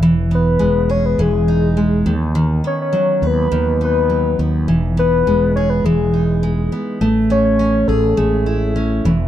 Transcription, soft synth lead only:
\new Staff \with { instrumentName = "Soft synth lead" } { \time 4/4 \key e \major \tempo 4 = 103 r8 b'4 cis''16 b'16 gis'4. r8 | r8 cis''16 cis''8. b'4 b'4 r8 | r8 b'4 cis''16 b'16 gis'4. r8 | r8 cis''16 cis''8. a'8 gis'4 r4 | }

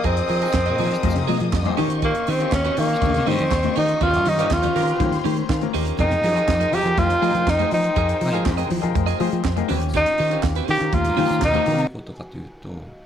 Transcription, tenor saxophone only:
\new Staff \with { instrumentName = "Tenor saxophone" } { \time 4/4 \key f \minor \tempo 4 = 121 c'2. r4 | bes8 c'8 des'8 bes4 c'4 ees'8 | f'8 ees'8 f'4. r4. | ees'4. g'8 f'4 ees'8 ees'8~ |
ees'4 r2. | ees'4 r8 g'8 f'4 ees'4 | }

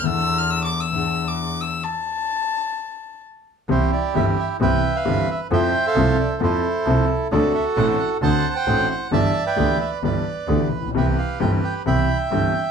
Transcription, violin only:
\new Staff \with { instrumentName = "Violin" } { \time 4/4 \key e \phrygian \tempo 4 = 132 e'''8. f'''16 \tuplet 3/2 { e'''8 d'''8 e'''8~ } e'''8. d'''8. e'''8 | a''2. r4 | \key c \major r1 | r1 |
r1 | r1 | r1 | }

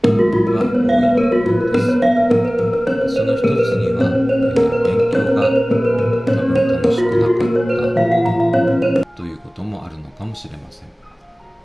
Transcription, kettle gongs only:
<<
  \new Staff \with { instrumentName = "Kettle gongs" } { \time 4/4 \tempo 4 = 106 bes'2. r4 | bes'2. r4 | bes'2. r4 | bes'2. r4 | }
  \new Staff \with { instrumentName = "Kettle gongs" } { \time 4/4 << { r4 ces'8 r4. ces'8 r8 | r4 ces'8 r4. ces'8 r8 | r4 ces'8 r4. ces'8 r8 | r4 ces'8 r4. ces'8 r8 | } \\ { bes,,1~ | bes,,2 bes,2~ | bes,4 r4 bes,2~ | bes,4 r4 bes,2 | } >> }
>>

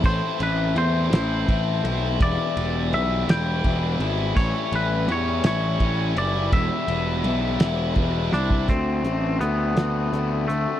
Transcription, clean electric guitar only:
\new Staff \with { instrumentName = "Clean electric guitar" } { \time 6/8 \key e \minor \tempo 4. = 56 c''8 b'8 c''2 | d''4 e''8 g''4 r8 | cis''8 b'8 cis''8 cis''4 d''8 | e''2 r8 d'8 |
c'4 b4. a8 | }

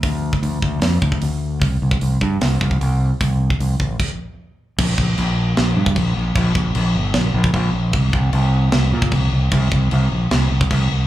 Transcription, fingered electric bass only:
\new Staff \with { instrumentName = "Fingered electric bass" } { \clef bass \time 4/4 \key c \mixolydian \tempo 4 = 152 d,4 d,8 d,8 f,8 d,8 d,4 | c,8 c,8 c,8 g,8 c,8 c,8 c,4 | c,4 c,8 a,,8 r2 | bes,,8 bes,,8 bes,,4 bes,,8 g,8 bes,,8 bes,,8 |
bes,,8 bes,,8 bes,,8 g,,8 bes,,8 bes,,8 bes,,8 bes,,8 | c,8 c,8 c,4 c,8 bes,8 c,8 c,8 | c,8 c,8 c,8 bes,,8 c,8 c,8 c,8 c,8 | }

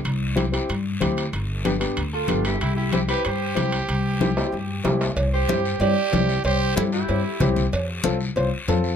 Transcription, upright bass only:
\new Staff \with { instrumentName = "Upright bass" } { \clef bass \time 4/4 \key c \major \tempo 4 = 188 c,2 g,4 d,4 | g,,2 d,4 g,,4 | c,2 g,4 c,4 | c,2 g,4 c,4 |
c,4 g,4 g,8 r8 c,4 | c,4 g,4 g,8 r8 c,4 | f,4 c,4 c,8 r8 f,4 | }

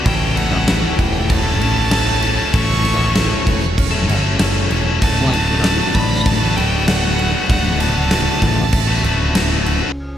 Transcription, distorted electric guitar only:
\new Staff \with { instrumentName = "Distorted electric guitar" } { \time 4/4 \key d \major \tempo 4 = 97 <a, e a cis' e' a'>8 <a cis' e' a'>16 <a cis' e' a'>16 <a, e a cis' e' a'>16 <a cis' e' a'>8. r16 <a cis' e' a'>16 <a cis' e' a'>8 <a, e a cis' e' a'>16 <a cis' e' a'>16 <a cis' e' a'>16 <a cis' e' a'>16 | <a, e a cis' e' a'>8 <a cis' e' a'>16 <a cis' e' a'>16 <a, e a cis' e' a'>16 <a cis' e' a'>8. r16 <a cis' e' a'>16 <a cis' e' a'>8 <a, e a cis' e' a'>16 <a cis' e' a'>16 <a cis' e' a'>16 <a cis' e' a'>16 | <d, a, d a b fis'>8 <d a b fis'>16 <d a b fis'>16 <d, a, d a b fis'>16 <d a b fis'>8. r16 <d a b fis'>16 <d a b fis'>8 <d, a, d a b fis'>16 <d a b fis'>16 <d a b fis'>16 <d a b fis'>16 | <d, a, d a b fis'>8 <d a b fis'>16 <d a b fis'>16 <d, a, d a b fis'>16 <d a b fis'>8. r16 <d a b fis'>16 <d a b fis'>8 <d, a, d a b fis'>16 <d a b fis'>16 <d a b fis'>16 <d a b fis'>16 | }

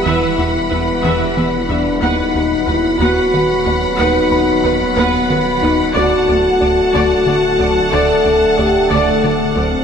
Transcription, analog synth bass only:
\new Staff \with { instrumentName = "Analog synth bass" } { \clef bass \time 6/8 \key b \phrygian \tempo 4. = 61 e,8 e,8 e,8 e,8 e8 e,8 | dis,8 dis,8 dis,8 dis,8 dis8 dis,8 | dis,8 dis,8 dis,8 dis,8 dis8 dis,8 | d,8 d,8 d,8 d,8 d8 d,8 |
d,8 d,8 d,8 d,8 d8 d,8 | }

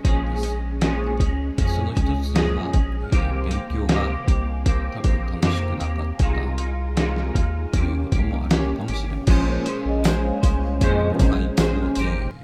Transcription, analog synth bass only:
\new Staff \with { instrumentName = "Analog synth bass" } { \clef bass \time 4/4 \key bes \dorian \tempo 4 = 78 bes,,4. des,8 f,8 des,4 bes,,8 | c,8. des,8. c,4 bes,,8 f,8 ees,8 | c,4. ees,8 ees,8 c,4 aes,,8 | bes,,8 r16 bes,,8. c,8 f,8 bes,,8 bes,,8 aes,,8 | }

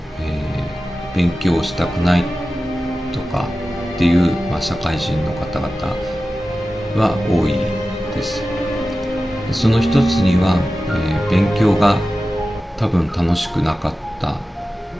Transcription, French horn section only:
\new Staff \with { instrumentName = "French horn section" } { \time 4/4 \key c \minor \tempo 4 = 77 <g' ees''>1 | <f' d''>2 <ees' c''>2~ | <ees' c''>1 | <g' des''>2 <aes' c''>2 | }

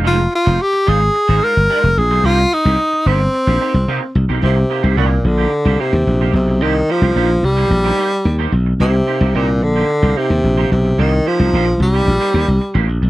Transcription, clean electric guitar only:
\new Staff \with { instrumentName = "Clean electric guitar" } { \time 4/4 \key c \minor \tempo 4 = 110 <aes ees' f' c''>16 r8 <aes ees' f' c''>16 r8 <aes ees' f' c''>16 r8 <aes ees' f' c''>16 <aes ees' f' c''>16 r16 <aes ees' f' c''>16 r8 <aes ees' f' c''>16 | <bes ees' g' c''>16 r8 <bes ees' g' c''>16 r8 <bes ees' g' c''>16 r8 <bes ees' g' c''>16 <bes ees' g' c''>16 r16 <bes ees' g' c''>16 r8 <bes ees' g' c''>16 | <bes ees' g' c''>16 r16 <bes ees' g' c''>16 <bes ees' g' c''>16 <bes ees' g' c''>16 r8 <bes ees' g' c''>16 r16 <bes ees' g' c''>16 <bes ees' g' c''>16 r8 <bes ees' g' c''>16 r8 | <bes ees' g' c''>16 r16 <bes ees' g' c''>16 <bes ees' g' c''>16 <bes ees' g' c''>16 r8 <bes ees' g' c''>16 r16 <bes ees' g' c''>16 <bes ees' g' c''>16 r8 <bes ees' g' c''>16 r8 |
<bes ees' g' c''>16 r16 <bes ees' g' c''>16 <bes ees' g' c''>16 <bes ees' g' c''>16 r8 <bes ees' g' c''>16 r16 <bes ees' g' c''>16 <bes ees' g' c''>16 r8 <bes ees' g' c''>16 r8 | <bes ees' g' c''>16 r16 <bes ees' g' c''>16 <bes ees' g' c''>16 <bes ees' g' c''>16 r8 <bes ees' g' c''>16 r16 <bes ees' g' c''>16 <bes ees' g' c''>16 r8 <bes ees' g' c''>16 r8 | }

